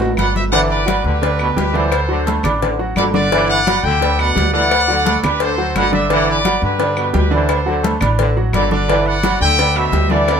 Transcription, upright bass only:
0.00 0.14 A1 loud
0.17 0.99 G1 medium
1.04 1.53 D2 loud
1.56 2.38 D2 medium
2.44 2.92 A1 loud
2.96 3.77 G1 medium
3.83 4.32 D2 loud
4.36 5.17 D2 medium
5.23 5.72 D2 medium
5.76 6.57 G1 medium
6.62 7.11 G2 loud
7.14 7.95 D2 medium
8.01 8.50 A1 loud
8.53 9.35 G1 medium
9.41 9.89 D2 loud
9.92 10.40 D2 medium

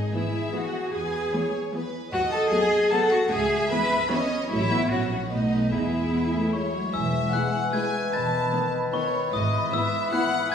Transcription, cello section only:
0.00 0.14 D#4 medium
0.14 0.54 E4 medium
0.54 0.93 F#4 medium
0.94 1.53 G#4 medium
2.13 2.21 F#4 loud
2.32 2.51 A4 loud
2.51 2.91 G#4 loud
2.92 3.12 A4 loud
3.11 3.19 F#4 medium
3.31 3.70 G#4 loud
3.71 4.10 B4 loud
4.11 4.51 C#4 loud
4.50 4.89 E4 loud
4.90 5.31 F#4 medium
5.30 5.70 D#4 medium
5.71 5.78 E4 medium
5.78 5.86 D#4 medium
5.86 6.73 E4 medium
6.94 7.27 E2 medium
8.13 8.46 E2 medium
9.33 9.66 G#2 medium

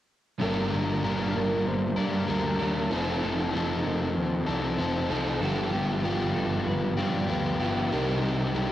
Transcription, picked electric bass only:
0.42 0.71 G1 medium
0.73 1.03 G1 medium
1.04 1.33 G1 medium
1.36 1.65 G1 medium
1.67 1.96 G1 medium
1.98 2.27 G2 medium
2.29 2.59 D2 medium
2.61 2.90 D#2 medium
2.91 3.21 F1 medium
3.23 3.53 F1 medium
3.55 3.84 F1 medium
3.86 4.16 F1 medium
4.17 4.47 D#2 medium
4.48 4.78 C2 medium
4.79 5.09 F1 medium
5.10 5.40 C2 medium
5.40 5.71 G1 medium
5.73 6.03 G1 medium
6.04 6.34 G1 medium
6.35 6.65 G1 medium
6.67 6.97 G1 medium
6.98 7.28 G2 medium
7.29 7.59 D2 medium
7.60 7.91 G1 medium
7.93 8.22 C2 medium
8.23 8.53 C2 medium
8.54 8.72 C2 medium

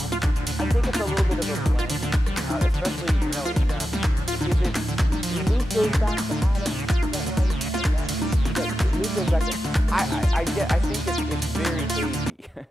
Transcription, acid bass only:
0.12 0.18 F4 loud
0.23 0.30 D3 loud
0.36 0.45 D3 medium
0.47 0.51 D3 medium
0.60 0.72 G3 medium
0.71 0.85 C3 medium
0.83 0.89 D3 loud
0.94 1.01 F4 loud
1.07 1.13 D3 loud
1.18 1.29 D3 medium
1.31 1.35 D3 medium
1.42 1.56 G3 medium
1.55 1.67 C3 medium
1.66 1.73 D3 loud
1.79 1.85 F4 loud
1.90 1.97 D3 loud
2.02 2.11 D3 medium
2.26 2.39 G3 medium
2.37 2.52 C3 medium
2.50 2.56 D3 loud
2.61 2.68 F4 loud
2.74 2.80 D3 medium
2.85 2.96 D3 medium
2.98 3.01 D3 medium
3.09 3.23 G3 medium
3.22 3.34 C3 medium
3.32 3.40 D3 loud
3.45 3.51 F4 loud
3.56 3.63 D3 loud
3.69 3.78 D3 medium
3.80 3.84 D3 medium
3.93 4.05 G3 medium
4.04 4.18 C3 medium
4.17 4.23 D3 loud
4.28 4.35 F4 loud
4.41 4.47 D3 loud
4.52 4.62 D3 medium
4.64 4.68 D3 medium
4.88 4.94 D3 medium
4.99 5.06 D3 medium
5.12 5.21 G3 medium
5.23 5.37 F3 medium
5.36 5.42 D3 loud
5.47 5.57 D3 medium
5.60 5.63 D3 medium
5.70 5.85 G3 medium
5.83 5.96 C3 medium
5.94 6.01 D3 loud
6.07 6.20 F4 loud
6.18 6.22 C3 medium
6.31 6.40 D3 medium
6.42 6.46 D3 medium
6.55 6.67 G3 medium
6.66 6.80 C3 medium
6.79 6.85 D3 loud
6.90 7.04 F4 loud
7.03 7.06 C3 medium
7.13 7.24 D3 medium
7.26 7.30 D3 medium
7.37 7.52 G3 medium
7.50 7.63 C3 medium
7.61 7.68 D3 loud
7.74 7.86 F4 loud
7.85 7.89 C3 medium
7.98 8.07 D3 medium
8.09 8.13 D3 medium
8.22 8.34 G3 medium
8.33 8.47 C3 medium
8.45 8.51 D3 loud
8.56 8.71 F4 loud
8.69 8.73 C3 medium
8.80 8.91 D3 medium
8.93 8.97 D3 medium
9.04 9.18 G3 medium
9.17 9.29 C3 medium
9.28 9.35 D3 loud
9.41 9.53 F4 loud
9.51 9.56 C3 medium
9.64 9.73 D3 medium
9.88 10.01 G3 medium
9.99 10.14 C3 medium
10.12 10.18 D3 loud
10.23 10.37 F4 loud
10.36 10.39 C3 medium
10.47 10.57 D3 medium
10.60 10.63 D3 medium
10.71 10.85 G3 medium
10.84 10.96 C3 medium
10.94 11.02 D3 loud
11.07 11.20 F4 loud
11.18 11.22 C3 medium
11.31 11.40 D3 medium
11.42 11.46 D3 medium
11.55 11.67 G3 medium
11.66 11.80 C3 medium
11.79 11.85 D3 loud
11.90 12.04 F4 loud
12.03 12.06 C3 medium
12.13 12.24 D3 medium
12.26 12.30 D3 medium

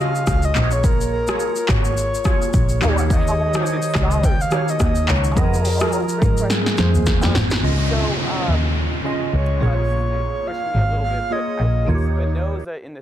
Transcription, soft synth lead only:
0.00 0.28 F5 loud
0.28 0.46 F5 loud
0.45 0.72 D#5 loud
0.73 0.86 C#5 loud
0.85 1.12 A#4 loud
1.13 1.71 A#4 loud
1.70 1.85 C#5 loud
1.86 2.78 C#5 loud
3.12 4.26 D#5 loud
4.25 4.43 G5 loud
4.41 4.71 F5 loud
4.70 5.11 D#5 loud
5.10 5.37 C#5 loud
5.38 6.53 A#4 loud
6.51 7.35 G#4 medium
9.34 10.49 C#5 medium
10.47 11.03 F5 loud
11.04 11.34 F5 loud
11.32 11.88 D#5 loud

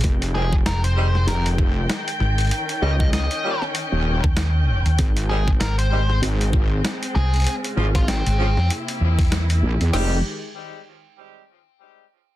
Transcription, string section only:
0.00 4.95 D#3 medium
0.00 2.47 G#3 medium
0.00 7.42 G5 medium
2.51 4.96 C#4 medium
4.98 8.66 G#3 medium
4.98 8.66 C4 medium
7.45 8.68 C#3 medium
8.69 9.92 C3 medium
8.69 9.92 A#3 medium
8.69 9.92 E4 medium
9.93 10.22 D#3 medium
9.93 10.22 G#3 medium
9.93 10.22 G4 medium

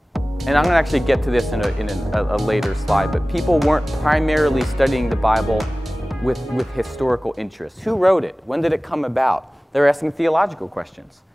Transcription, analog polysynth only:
0.15 1.10 F#3 medium
0.15 1.10 B3 medium
0.15 1.10 C#4 medium
0.15 1.11 A#4 medium
1.14 2.09 E3 medium
1.14 2.09 A#3 medium
1.14 2.09 D#4 medium
1.14 2.10 G#4 medium
2.13 2.83 D#3 medium
2.13 2.83 B3 medium
2.13 2.84 C#4 medium
2.13 2.84 G#4 medium
2.88 4.07 D#3 loud
2.88 4.07 A#3 medium
2.88 4.08 C#4 medium
2.88 4.08 G#4 loud
4.12 5.06 F#3 medium
4.12 5.07 B3 medium
4.12 5.07 C#4 medium
4.12 5.07 A#4 medium
5.11 6.06 E3 medium
5.11 6.06 A#3 medium
5.11 6.06 D#4 medium
5.11 6.06 G#4 medium
6.10 6.80 D#3 medium
6.10 6.80 B3 medium
6.10 6.80 C#4 medium
6.10 6.81 G#4 medium
6.84 8.04 D#3 medium
6.84 8.04 A#3 medium
6.84 8.04 C#4 medium
6.84 8.05 G#4 loud

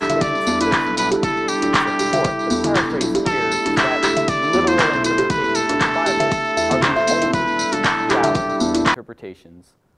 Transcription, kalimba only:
0.10 0.16 E5 medium
0.47 0.60 B3 loud
0.61 0.71 E4 loud
0.72 0.85 E4 medium
0.98 1.05 E4 medium
1.11 1.18 G4 loud
1.23 1.31 E4 medium
1.62 1.73 D4 loud
1.99 2.12 G4 medium
2.13 2.20 E5 medium
2.50 2.64 B3 loud
2.64 2.75 E4 loud
3.01 3.09 E4 medium
3.15 3.21 G4 loud
3.26 3.34 E4 medium
3.66 3.76 D4 loud
4.03 4.15 G4 medium
4.17 4.23 E5 medium
4.54 4.67 B3 loud
4.68 4.78 E4 loud
5.05 5.12 E4 medium
5.19 5.25 G4 loud
5.30 5.37 E4 medium
5.69 5.80 D4 loud
6.06 6.19 G4 medium
6.20 6.26 E5 medium
6.57 6.69 E5 medium
6.71 6.82 B3 medium
6.82 6.96 E4 medium
6.96 7.07 E5 loud
7.08 7.21 B3 medium
7.22 7.32 E4 medium
7.33 7.41 E4 medium
7.72 7.83 D4 loud
8.09 8.22 G4 medium
8.23 8.30 E5 medium
8.60 8.74 B3 loud
8.74 8.84 E4 loud
8.85 8.94 E4 medium

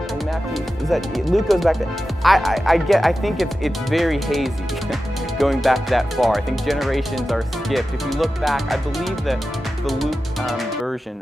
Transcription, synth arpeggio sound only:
0.09 0.14 A3 loud
0.33 0.40 A3 medium
0.44 0.56 C4 medium
0.68 0.76 F4 medium
0.80 0.84 A4 medium
0.91 0.96 A3 medium
1.04 1.11 C4 medium
1.15 1.23 F4 medium
1.39 1.43 A4 loud
1.51 1.55 A3 loud
1.74 1.82 A3 medium
1.86 1.97 C4 medium
2.10 2.18 F4 medium
2.22 2.26 A4 medium
2.33 2.38 A3 medium
2.45 2.53 C4 medium
2.57 2.65 F4 medium
2.80 2.85 A4 loud
2.93 2.97 A3 loud
3.16 3.24 A3 medium
3.28 3.39 C4 medium
3.63 3.71 G#3 medium
3.75 3.86 B3 medium
3.98 4.07 E4 medium
4.11 4.15 G#4 medium
4.22 4.27 G#3 medium
4.34 4.42 B3 medium
4.46 4.54 E4 medium
4.69 4.74 G#4 loud
4.81 4.86 G#3 loud
5.05 5.13 G#3 medium
5.17 5.28 B3 medium
5.40 5.48 E4 medium
5.52 5.57 G#4 medium
5.64 5.69 G#3 medium
5.76 5.84 B3 medium
5.87 5.96 E4 medium
6.11 6.16 G#4 loud
6.23 6.28 G#3 loud
6.47 6.54 G#3 medium
6.58 6.70 B3 medium
6.82 6.90 E4 medium
6.94 6.99 G#4 medium
7.06 7.10 G#3 medium
7.18 7.25 B3 medium
7.29 7.37 E4 medium
7.53 7.58 F4 loud
7.65 7.70 A3 loud
7.89 7.96 A3 medium
8.00 8.12 D4 medium
8.24 8.32 E4 medium
8.36 8.40 F4 medium
8.47 8.52 A3 medium
8.59 8.67 D4 medium
8.71 8.79 E4 medium
8.95 8.99 F4 loud
9.07 9.11 A3 loud
9.30 9.38 A3 medium
9.42 9.53 D4 medium
9.65 9.73 E4 medium
9.78 9.82 F4 medium
9.89 9.94 A3 medium
10.01 10.09 D4 medium
10.13 10.21 E4 medium
10.36 10.41 D4 medium
10.48 10.56 E5 medium
10.72 10.77 D4 loud

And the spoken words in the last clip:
And Matthew is that Luke goes back to I, I, I get I think it's it's very hazy going back that far. I think generations are skipped. If you look back, I believe the the Luke um, version.